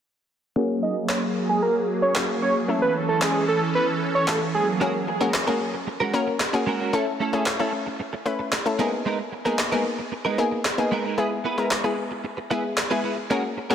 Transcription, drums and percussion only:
1.09 snare medium
1.09 clap loud
2.15 snare medium
2.15 clap loud
3.21 snare medium
3.21 clap loud
4.28 snare medium
4.28 clap loud
5.34 snare medium
5.34 clap loud
6.40 snare medium
6.40 clap loud
7.46 snare medium
7.46 clap loud
8.52 snare medium
8.52 clap loud
9.59 snare medium
9.59 clap loud
10.65 snare medium
10.65 clap loud
11.71 snare medium
11.71 clap loud
12.77 snare medium
12.77 clap loud

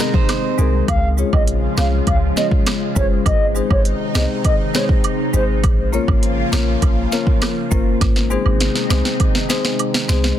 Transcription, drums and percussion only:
0.00 cross-stick medium
0.14 kick medium
0.29 cross-stick loud
0.29 snare medium
0.29 closed hi-hat medium
0.29 high woodblock medium
0.59 cabasa medium
0.88 kick loud
0.88 closed hi-hat medium
0.88 high woodblock medium
1.18 cabasa medium
1.33 kick loud
1.33 high woodblock medium
1.47 closed hi-hat medium
1.77 cross-stick loud
1.77 snare loud
1.77 cabasa medium
1.77 high woodblock medium
2.07 kick medium
2.07 closed hi-hat medium
2.07 high woodblock medium
2.37 snare medium
2.37 cabasa medium
2.51 kick medium
2.66 cross-stick loud
2.66 snare loud
2.66 closed hi-hat medium
2.66 high woodblock medium
2.96 kick loud
2.96 cabasa medium
3.26 kick loud
3.26 closed hi-hat medium
3.26 high woodblock medium
3.55 cabasa medium
3.70 kick loud
3.70 high woodblock medium
3.85 closed hi-hat medium
4.15 cross-stick loud
4.15 snare loud
4.15 cabasa medium
4.15 high woodblock medium
4.45 kick loud
4.45 closed hi-hat medium
4.45 high woodblock medium
4.75 cross-stick medium
4.75 snare loud
4.75 cabasa medium
4.89 kick loud
5.04 closed hi-hat medium
5.04 high woodblock medium
5.34 cabasa medium
5.64 kick loud
5.64 closed hi-hat medium
5.64 high woodblock medium
5.93 cabasa medium
6.08 kick loud
6.08 high woodblock medium
6.23 closed hi-hat medium
6.53 cross-stick loud
6.53 snare loud
6.53 cabasa medium
6.53 high woodblock medium
6.82 kick medium
6.82 closed hi-hat medium
6.82 high woodblock medium
7.12 snare medium
7.12 cabasa medium
7.27 kick loud
7.42 cross-stick loud
7.42 snare loud
7.42 closed hi-hat medium
7.42 high woodblock medium
7.71 kick loud
7.71 cabasa medium
8.01 kick loud
8.01 snare medium
8.01 closed hi-hat medium
8.01 high woodblock medium
8.16 snare medium
8.31 cabasa medium
8.46 high woodblock medium
8.60 snare medium
8.60 closed hi-hat medium
8.76 snare medium
8.90 snare medium
8.90 cabasa medium
8.90 high woodblock medium
9.05 snare medium
9.20 kick loud
9.20 closed hi-hat medium
9.20 high woodblock medium
9.35 snare medium
9.50 snare loud
9.50 cabasa medium
9.65 snare medium
9.79 closed hi-hat medium
9.79 high woodblock medium
9.94 snare loud
10.09 snare loud
10.09 cabasa medium
10.24 snare medium

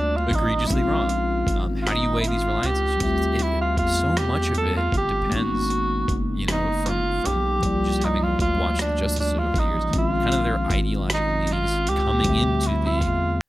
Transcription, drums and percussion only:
0.31 kick medium
0.31 closed hi-hat soft
0.70 kick medium
0.70 closed hi-hat medium
1.09 closed hi-hat soft
1.47 kick medium
1.47 closed hi-hat soft
1.87 cross-stick medium
1.87 closed hi-hat medium
2.24 closed hi-hat soft
2.63 closed hi-hat soft
3.00 kick medium
3.00 closed hi-hat medium
3.39 closed hi-hat soft
3.77 kick medium
3.77 closed hi-hat soft
4.17 cross-stick medium
4.17 closed hi-hat medium
4.54 closed hi-hat soft
4.92 kick medium
4.92 closed hi-hat soft
5.32 kick medium
5.32 closed hi-hat medium
5.70 closed hi-hat soft
6.08 kick medium
6.08 closed hi-hat soft
6.48 cross-stick medium
6.48 closed hi-hat medium
6.86 closed hi-hat soft
7.25 closed hi-hat soft
7.63 kick medium
7.63 closed hi-hat medium
8.01 closed hi-hat soft
8.39 kick medium
8.39 closed hi-hat soft
8.79 cross-stick medium
8.79 closed hi-hat medium
9.16 closed hi-hat soft
9.54 kick medium
9.54 closed hi-hat soft
9.93 kick medium
9.93 closed hi-hat medium
10.32 closed hi-hat soft
10.70 kick medium
10.70 closed hi-hat medium
11.10 cross-stick medium
11.10 closed hi-hat medium
11.47 closed hi-hat soft
11.87 closed hi-hat soft
12.24 kick medium
12.24 closed hi-hat medium
12.63 closed hi-hat soft
13.01 kick medium
13.01 closed hi-hat soft

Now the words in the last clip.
egregiously wrong um, how do you weigh these reliance issues? It's it, it so much of it depends, you know, from from just having watched the justices over the years, kind of their ideological leanings coming into the